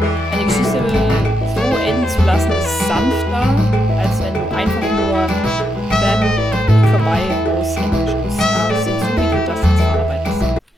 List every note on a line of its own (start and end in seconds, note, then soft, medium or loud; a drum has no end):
0.00 0.42 E2 loud
0.00 0.26 E3 medium
0.00 0.27 E3 medium
0.00 0.27 E4 loud
0.00 0.91 D5 loud
0.00 0.28 E5 medium
0.00 0.91 D6 medium
0.00 cowbell loud
0.00 high conga soft
0.00 long guiro medium
0.17 high conga soft
0.17 low agogo medium
0.32 0.58 G#3 medium
0.32 0.58 G#4 medium
0.32 0.58 B4 medium
0.32 cowbell medium
0.32 high conga loud
0.32 low agogo loud
0.32 short guiro medium
0.32 claves medium
0.47 0.91 B1 loud
0.47 0.83 D3 medium
0.47 cowbell medium
0.47 high bongo loud
0.47 high conga medium
0.47 short guiro medium
0.58 high conga loud
0.63 0.77 E3 medium
0.63 0.77 E4 medium
0.63 0.77 E5 loud
0.63 cowbell loud
0.63 high bongo medium
0.63 low agogo medium
0.63 long guiro medium
0.79 1.04 G#3 medium
0.79 1.05 G#4 medium
0.79 1.05 B4 medium
0.79 low conga medium
0.89 low conga medium
0.93 1.66 A1 loud
0.93 cowbell medium
0.93 low bongo loud
0.93 low timbale medium
0.93 low agogo loud
0.93 short guiro medium
0.93 claves medium
1.09 1.17 E3 medium
1.09 1.23 E3 loud
1.09 1.23 E4 loud
1.09 1.23 E5 loud
1.09 cowbell medium
1.09 low bongo loud
1.09 low conga medium
1.09 short guiro medium
1.20 low conga medium
1.25 cowbell loud
1.25 high conga soft
1.25 low agogo loud
1.25 long guiro medium
1.25 claves medium
1.41 1.54 E3 medium
1.41 1.54 E4 medium
1.41 1.54 E5 medium
1.41 high conga soft
1.56 1.69 A3 medium
1.56 1.69 A4 medium
1.56 1.69 C5 medium
1.56 1.73 D5 loud
1.56 cowbell medium
1.56 high conga loud
1.56 low agogo medium
1.56 short guiro medium
1.71 2.15 E2 loud
1.71 1.97 E3 medium
1.71 1.97 E4 medium
1.71 1.86 C5 loud
1.71 1.97 E5 loud
1.71 high conga soft
1.71 short guiro medium
1.86 2.05 D5 medium
1.86 cowbell loud
1.86 high conga soft
1.86 low conga medium
1.86 low agogo loud
1.86 long guiro medium
1.86 claves medium
2.02 2.28 A3 medium
2.02 2.28 A4 medium
2.02 2.28 C5 medium
2.02 2.18 C5 medium
2.02 high conga soft
2.17 2.90 E2 loud
2.17 2.33 A4 medium
2.17 cowbell medium
2.17 high conga medium
2.17 low timbale medium
2.17 low agogo medium
2.17 short guiro medium
2.33 2.46 E3 loud
2.33 2.46 E4 loud
2.33 2.49 G4 medium
2.33 2.46 E5 loud
2.33 high conga medium
2.33 low agogo loud
2.33 short guiro medium
2.33 claves medium
2.49 2.74 E3 medium
2.49 2.75 E4 medium
2.49 2.67 D5 loud
2.49 2.75 E5 medium
2.49 cowbell loud
2.49 high conga soft
2.49 long guiro medium
2.65 3.55 B4 loud
2.65 high conga soft
2.65 low agogo medium
2.80 2.93 G#3 medium
2.80 2.93 G#4 medium
2.80 2.93 B4 medium
2.80 cowbell medium
2.80 high conga loud
2.80 low agogo loud
2.80 short guiro medium
2.80 claves medium
2.95 3.39 E2 loud
2.95 3.21 E3 medium
2.95 3.21 E4 loud
2.95 3.21 E5 loud
2.95 cowbell medium
2.95 high conga soft
2.95 short guiro medium
3.11 cowbell loud
3.11 high conga soft
3.11 low agogo medium
3.11 long guiro medium
3.26 3.52 G#3 medium
3.26 3.52 G#4 medium
3.26 3.52 B4 medium
3.26 high conga soft
3.41 4.14 A1 loud
3.41 cowbell medium
3.41 high conga medium
3.41 low agogo loud
3.41 short guiro medium
3.41 claves medium
3.57 3.83 A3 medium
3.57 3.83 A4 medium
3.57 3.84 C5 medium
3.57 cowbell medium
3.57 high conga medium
3.57 short guiro medium
3.73 cowbell loud
3.73 high conga soft
3.73 low agogo loud
3.73 long guiro medium
3.73 claves medium
3.89 4.02 E3 medium
3.89 4.02 E4 medium
3.89 4.02 E5 medium
3.89 high conga soft
4.03 4.17 A3 medium
4.03 4.17 A4 medium
4.03 4.18 C5 medium
4.03 cowbell medium
4.03 high conga loud
4.03 low agogo medium
4.03 short guiro medium
4.19 4.63 E2 loud
4.19 4.45 E3 loud
4.19 4.46 E4 medium
4.19 4.46 E5 loud
4.19 high conga soft
4.19 short guiro medium
4.35 cowbell loud
4.35 high conga soft
4.35 low conga medium
4.35 low agogo loud
4.35 long guiro medium
4.35 claves medium
4.51 4.76 A3 medium
4.51 4.68 E4 loud
4.51 4.77 A4 medium
4.51 4.77 C5 medium
4.51 high conga soft
4.51 low conga medium
4.66 5.38 E2 loud
4.66 4.81 G4 loud
4.66 cowbell medium
4.66 high conga medium
4.66 low timbale medium
4.66 low agogo medium
4.66 short guiro medium
4.81 4.95 E3 medium
4.81 4.95 E4 loud
4.81 5.12 A4 loud
4.81 4.95 E5 medium
4.81 low agogo loud
4.81 short guiro medium
4.81 claves medium
4.97 5.23 E3 medium
4.97 5.23 E4 medium
4.97 5.23 E5 medium
4.97 cowbell loud
4.97 high conga soft
4.97 long guiro medium
5.12 5.28 E4 medium
5.12 high conga soft
5.12 low agogo medium
5.28 5.41 G#3 medium
5.28 5.46 D4 loud
5.28 5.42 G#4 medium
5.28 5.42 B4 medium
5.28 cowbell medium
5.28 high conga loud
5.28 low agogo loud
5.28 short guiro medium
5.28 claves medium
5.44 5.87 B1 loud
5.44 5.70 E3 loud
5.44 5.59 E4 loud
5.44 5.70 E4 medium
5.44 5.70 E5 loud
5.44 cowbell medium
5.44 high conga soft
5.44 short guiro medium
5.59 cowbell loud
5.59 high conga soft
5.59 low agogo medium
5.59 long guiro medium
5.75 6.00 G#3 medium
5.75 6.01 G#4 medium
5.75 6.01 B4 medium
5.75 high conga soft
5.90 6.62 A1 medium
5.90 6.24 E5 loud
5.90 cowbell medium
5.90 high conga medium
5.90 low timbale medium
5.90 low agogo loud
5.90 short guiro medium
5.90 claves medium
6.06 6.32 A3 medium
6.06 6.32 A4 medium
6.06 6.32 C5 medium
6.06 cowbell medium
6.06 high conga medium
6.06 short guiro medium
6.21 6.39 D#5 loud
6.21 cowbell loud
6.21 high conga soft
6.21 low agogo loud
6.21 long guiro medium
6.21 claves medium
6.37 6.50 E3 medium
6.37 6.50 E4 medium
6.37 6.54 D5 loud
6.37 6.50 E5 medium
6.37 high conga soft
6.52 6.66 A3 medium
6.52 6.66 A4 medium
6.52 6.70 C5 medium
6.52 6.66 C5 medium
6.52 cowbell medium
6.52 high conga loud
6.52 low agogo medium
6.52 short guiro medium
6.68 7.11 A2 loud
6.68 6.94 E3 loud
6.68 6.94 E4 loud
6.68 6.85 A4 medium
6.68 6.94 E5 medium
6.68 short guiro medium
6.83 7.01 G4 medium
6.83 cowbell loud
6.83 high conga soft
6.83 low conga medium
6.83 low agogo loud
6.83 long guiro medium
6.83 claves medium
6.99 7.25 A3 medium
6.99 7.16 E4 medium
6.99 7.25 A4 medium
6.99 7.25 C5 medium
6.99 high conga soft
6.99 low conga medium
7.14 7.87 E2 loud
7.14 7.45 A4 loud
7.14 cowbell medium
7.14 high conga medium
7.14 low agogo medium
7.14 short guiro medium
7.30 7.43 E3 loud
7.30 7.43 E4 loud
7.30 7.43 E5 medium
7.30 low agogo loud
7.30 short guiro medium
7.30 claves medium
7.46 7.71 E3 medium
7.46 7.72 E4 medium
7.46 7.72 E5 medium
7.46 cowbell loud
7.46 high conga soft
7.46 long guiro medium
7.61 high conga soft
7.61 low agogo medium
7.76 7.90 G#3 medium
7.76 7.90 G#4 medium
7.76 7.90 B4 medium
7.76 cowbell medium
7.76 high conga medium
7.76 low agogo loud
7.76 short guiro medium
7.76 claves medium
7.92 8.36 B1 loud
7.92 8.18 E3 loud
7.92 8.18 E4 loud
7.92 8.18 E5 medium
7.92 cowbell medium
7.92 high conga soft
7.92 short guiro medium
8.07 cowbell loud
8.07 high conga soft
8.07 low agogo medium
8.07 long guiro medium
8.24 8.49 G#3 medium
8.24 8.49 G#4 medium
8.24 8.49 B4 medium
8.24 high conga soft
8.39 9.11 A1 medium
8.39 8.72 E5 loud
8.39 cowbell medium
8.39 high conga loud
8.39 low timbale medium
8.39 low agogo loud
8.39 short guiro medium
8.39 claves medium
8.55 8.80 A3 medium
8.55 8.80 A4 medium
8.55 8.81 C5 medium
8.55 cowbell medium
8.55 high conga medium
8.55 short guiro medium
8.70 8.85 D5 loud
8.70 cowbell loud
8.70 high conga soft
8.70 low agogo loud
8.70 long guiro medium
8.70 claves medium
8.86 8.99 E3 medium
8.86 8.99 E4 medium
8.86 9.04 D5 loud
8.86 8.99 E5 medium
8.86 high conga soft
9.01 9.14 A3 medium
9.01 9.14 A4 medium
9.01 9.14 C5 medium
9.01 9.19 C5 medium
9.01 cowbell medium
9.01 high conga loud
9.01 low agogo medium
9.01 short guiro medium
9.17 9.60 E2 loud
9.17 9.42 E3 loud
9.17 9.43 E4 loud
9.17 9.35 A4 loud
9.17 9.43 E5 loud
9.17 short guiro medium
9.32 9.47 G4 loud
9.32 cowbell loud
9.32 high conga soft
9.32 low conga medium
9.32 low agogo loud
9.32 long guiro medium
9.32 claves medium
9.48 9.73 A3 medium
9.48 9.64 E4 loud
9.48 9.73 A4 medium
9.48 9.74 C5 medium
9.48 high conga soft
9.63 10.35 E2 loud
9.63 9.93 A4 loud
9.63 cowbell medium
9.63 high conga medium
9.63 low timbale medium
9.63 low agogo medium
9.63 short guiro medium
9.79 9.92 E3 loud
9.79 9.92 E4 loud
9.79 9.92 E5 loud
9.79 high conga medium
9.79 low agogo loud
9.79 short guiro medium
9.79 claves medium
9.94 10.20 E3 medium
9.94 10.20 E4 medium
9.94 10.20 E5 medium
9.94 cowbell loud
9.94 high conga soft
9.94 long guiro medium
10.10 high conga soft
10.10 low agogo medium
10.25 10.38 G#3 medium
10.25 10.38 G#4 medium
10.25 10.39 B4 medium
10.25 cowbell medium
10.25 high conga loud
10.25 low agogo loud
10.25 short guiro medium
10.25 claves medium
10.40 10.59 B1 medium
10.40 10.59 E3 loud
10.40 10.59 E4 medium
10.40 10.59 E5 loud
10.40 cowbell medium
10.40 high conga soft
10.40 short guiro medium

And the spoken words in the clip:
eine Geschichte so enden zu lassen, ist sanfter, als wenn du einfach nur Bam, Krieg vorbei, aus, Ende, Schluss. Ja, sieh zu, wie du das jetzt verarbeitest.